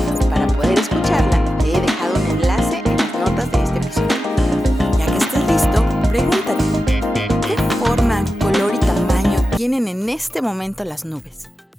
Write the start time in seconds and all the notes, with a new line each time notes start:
Already playing: A#1 G#3 C4 D4 F4 G#4 F5 A#5
0.08 D4, closed hi-hat
0.21 C4, kick, closed hi-hat
0.35 C2 G#3 C4 D4 G4, closed hi-hat
0.48 muted clean electric guitar stroke, kick, closed hi-hat
0.63 A#1 G#3 A#3 C4 D4 F4, closed hi-hat
0.76 snare, clap, closed hi-hat
0.91 A#1 G#3 C4 D4 F4, closed hi-hat
1.04 G#1 G#3 A#3 C4 D#4 F4 C6, muted clean electric guitar stroke, closed hi-hat
1.19 G1 D#4, kick, closed hi-hat
1.32 G#1, kick, closed hi-hat
1.46 muted clean electric guitar stroke, closed hi-hat
1.60 D#4, kick, closed hi-hat
1.74 F1 A#3 C4 D#4 F4 G4, closed hi-hat
1.87 muted clean electric guitar stroke, snare, clap, closed hi-hat
2.02 A#3 C4 D#4 G4, closed hi-hat
2.15 G#1 D#4, open hi-hat
2.30 D#4, closed hi-hat
2.43 C4, kick, closed hi-hat
2.57 A#1 A#3 C4 D#4 F4, closed hi-hat
2.71 muted clean electric guitar stroke, closed hi-hat
2.85 G#1 A#3 C4 D#4 F4, closed hi-hat
2.98 snare, clap, closed hi-hat
3.13 A#3 C4 D#4 F4, closed hi-hat
3.26 E1 G#3, closed hi-hat
3.41 closed hi-hat
3.54 F1 G#3 A#3 D#4 F4 G4 G#4 G5 A#5, kick, closed hi-hat
3.69 closed hi-hat
3.82 muted clean electric guitar stroke, closed hi-hat
3.96 G#1 G#3 A#3 D#4 A#4, closed hi-hat
4.09 C4, snare, clap, closed hi-hat
4.24 G#3 A#3 D#4 G4, muted clean electric guitar stroke, closed hi-hat
4.37 A#1 G#3 C4 D4 F4 F5 A#5, kick, open hi-hat
4.52 D4, closed hi-hat
4.65 C4, kick, closed hi-hat
4.79 C2 G#3 C4 D4 F4, closed hi-hat
4.93 muted clean electric guitar stroke, kick, closed hi-hat
5.07 A#1 G#3 A#3 C4 D4 F4, closed hi-hat
5.20 snare, clap, closed hi-hat
5.35 A#1 G#3 C4 D4 F4, closed hi-hat
5.48 G#1 A#3 C4 D#4 F4 C6, muted clean electric guitar stroke, closed hi-hat
5.63 G1 D#4, kick, closed hi-hat
5.76 G#1, kick, closed hi-hat
5.91 muted clean electric guitar stroke, closed hi-hat
6.04 D#4, kick, closed hi-hat
6.18 F1 A#3 C4 D#4 F4, closed hi-hat
6.31 muted clean electric guitar stroke, snare, clap, closed hi-hat
6.46 A#3 C4 D#4 G4
6.59 G#1 D#4, open hi-hat
6.74 D#4, closed hi-hat
6.87 G#2 C4, kick, closed hi-hat
7.02 A#3 C4 D#4 F4, closed hi-hat
7.15 G#2, muted clean electric guitar stroke, closed hi-hat
7.30 G#1 A#3 C4 D#4 F4, closed hi-hat
7.42 G#2, clap, closed hi-hat
7.57 G#1 A#3 C4 D#4 F4, clap
7.70 G#3, clap, open hi-hat
7.85 E1, clap, closed hi-hat
7.98 F1 G#3 A#3 D#4 F4 G4 G5 A#5, kick, closed hi-hat
8.13 closed hi-hat
8.26 muted clean electric guitar stroke, closed hi-hat
8.41 G#1 G#3 A#3 D#4 G4, closed hi-hat
8.54 C4, snare, clap, closed hi-hat
8.69 G#3 A#3 D#4 G4, muted clean electric guitar stroke, closed hi-hat
8.82 A#1 G#3 C4 D4 F4 F5, kick, open hi-hat
8.96 D4, closed hi-hat
9.09 C4, kick, closed hi-hat
9.24 C2 G#3 C4 D4 F4, closed hi-hat
9.37 muted clean electric guitar stroke, kick, closed hi-hat
9.52 A#1 G#3 A#3 C4 D4 G4, closed hi-hat